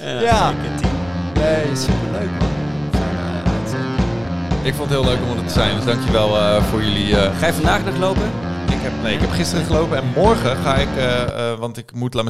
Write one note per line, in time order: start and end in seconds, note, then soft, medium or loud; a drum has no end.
0.31 0.76 D2 medium
0.31 kick loud
0.31 snare loud
0.31 open hi-hat medium
0.83 1.29 F2 medium
0.83 kick loud
0.83 snare loud
0.83 open hi-hat medium
1.36 1.59 A2 medium
1.36 kick loud
1.36 snare loud
1.36 open hi-hat medium
1.63 1.85 C3 medium
1.88 2.11 A#2 medium
1.88 kick loud
1.88 snare loud
1.88 open hi-hat medium
2.15 2.38 F2 medium
2.40 2.86 D2 medium
2.40 kick loud
2.40 snare loud
2.40 open hi-hat medium
2.93 3.38 F2 loud
2.93 kick loud
2.93 snare loud
2.93 open hi-hat medium
3.46 3.69 A2 medium
3.46 kick loud
3.46 snare loud
3.46 open hi-hat medium
3.72 3.95 C3 medium
3.98 4.21 A#2 medium
3.98 kick loud
3.98 snare loud
3.98 open hi-hat medium
4.24 4.47 F2 medium
4.50 4.95 D2 medium
4.50 kick loud
4.50 snare loud
4.50 open hi-hat medium
5.03 5.48 F2 loud
5.03 kick loud
5.03 snare loud
5.03 open hi-hat medium
5.55 5.78 A2 loud
5.55 kick loud
5.55 snare loud
5.55 open hi-hat medium
5.81 6.04 C3 medium
6.08 6.30 A#2 medium
6.08 kick loud
6.08 snare loud
6.08 open hi-hat medium
6.34 6.56 F2 medium
6.60 7.05 D2 loud
6.60 kick loud
6.60 snare loud
6.60 open hi-hat medium
7.12 7.57 F2 medium
7.12 kick loud
7.12 snare loud
7.12 open hi-hat medium
7.64 7.86 A2 loud
7.64 kick loud
7.64 snare loud
7.64 open hi-hat medium
7.91 8.13 C3 medium
8.16 8.38 A#2 medium
8.16 kick loud
8.16 snare loud
8.16 open hi-hat medium
8.42 8.65 F2 medium
8.68 9.13 D2 loud
8.68 kick loud
8.68 snare loud
8.68 crash medium
9.20 9.65 F2 medium
9.20 kick loud
9.20 snare loud
9.20 open hi-hat medium
9.72 9.95 A2 loud
9.72 kick loud
9.72 snare loud
9.72 open hi-hat medium
9.98 10.21 C3 medium
10.24 10.47 A#2 medium
10.24 kick loud
10.24 snare loud
10.24 open hi-hat medium
10.50 10.73 F2 medium
10.76 11.21 D2 loud
10.76 kick loud
10.76 snare loud
10.76 open hi-hat medium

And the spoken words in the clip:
ja, Ja. ik het tien. Nee, superleuk man. Ja. Fijne eh, uitzending. Ik vond het heel leuk Ja. om er te Ja. zijn. Dus dankjewel eh voor jullie... eh, Ga je vandaag nog lopen? Ik heb, nee, Ja? ik heb gisteren gelopen en morgen ga ik, eh, eh, want ik moet, laat me